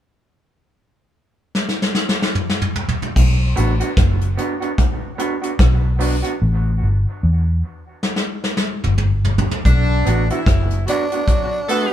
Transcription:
1.55 snare
1.69 snare
1.82 snare
1.95 snare
2.09 snare
2.22 snare
2.35 mid tom
2.50 snare
2.62 mid tom
2.76 floor tom
2.89 floor tom
3.02 floor tom
3.16 fingered electric bass B1, kick, crash
3.56 fingered electric bass A1, clean electric guitar B3 D4 F#4, closed hi-hat
3.80 clean electric guitar B3 D4 F#4, closed hi-hat
3.97 fingered electric bass F#1, kick, cross-stick, closed hi-hat
4.21 closed hi-hat
4.37 clean electric guitar B3 D4 F#4, closed hi-hat
4.60 clean electric guitar B3 D4 F#4, closed hi-hat
4.78 kick, closed hi-hat
5.18 clean electric guitar B3 D4 F#4, closed hi-hat
5.42 clean electric guitar B3 D4 F#4, closed hi-hat
5.59 fingered electric bass B1, kick, cross-stick, closed hi-hat
5.99 clean electric guitar B3 D4 F#4, open hi-hat
6.22 clean electric guitar B3 D4 F#4, closed hi-hat
6.42 fingered electric bass A1
6.83 fingered electric bass G1
7.23 fingered electric bass E2
8.03 snare
8.16 snare
8.44 snare
8.57 snare
8.84 fingered electric bass G1, mid tom
8.98 mid tom
9.25 floor tom
9.38 floor tom
9.51 floor tom
9.65 fingered electric bass B1, horn section D3 D4, kick, closed hi-hat
10.05 fingered electric bass A1, clean electric guitar B3 D4 F#4, closed hi-hat
10.29 horn section E3 E4, clean electric guitar B3 D4 F#4, closed hi-hat
10.46 fingered electric bass F#1, kick, cross-stick, closed hi-hat
10.70 closed hi-hat
10.86 horn section F#3 F#4, clean electric guitar B3 D4 F#4, closed hi-hat
10.90 tenor saxophone D4
11.12 clean electric guitar B3 D4 F#4, closed hi-hat
11.26 horn section F#3 F#4, kick, closed hi-hat
11.68 horn section A3 A4, clean electric guitar B3 D4 F#4, tenor saxophone B3, closed hi-hat

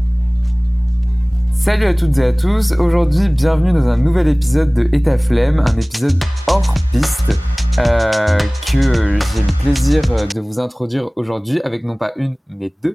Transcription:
Already playing: sub bass A#1
1.30 sub bass A#1
5.67 sub bass A#1, kick, shaker
5.81 shaker
5.94 closed hi-hat, shaker
6.08 sub bass F2, shaker
6.22 kick, clap, shaker
6.36 shaker
6.49 sub bass A#1, closed hi-hat, shaker
6.63 shaker
6.76 kick, shaker
6.91 sub bass A#1
7.04 clap, closed hi-hat, shaker
7.18 sub bass A#1, shaker
7.31 kick, shaker
7.58 sub bass A#1, closed hi-hat, shaker
7.72 shaker
7.85 sub bass A#1, kick, shaker
8.00 shaker
8.13 closed hi-hat, shaker
8.27 sub bass F2, shaker
8.40 kick, clap, shaker
8.54 shaker
8.67 sub bass A#1, closed hi-hat, shaker
8.82 shaker
8.94 kick, shaker
9.09 sub bass A#1
9.21 clap, closed hi-hat, shaker
9.36 sub bass A#1, shaker
9.48 kick, shaker
9.76 sub bass A#1, closed hi-hat, shaker
9.90 shaker
10.03 sub bass A#1, kick, shaker
10.18 shaker

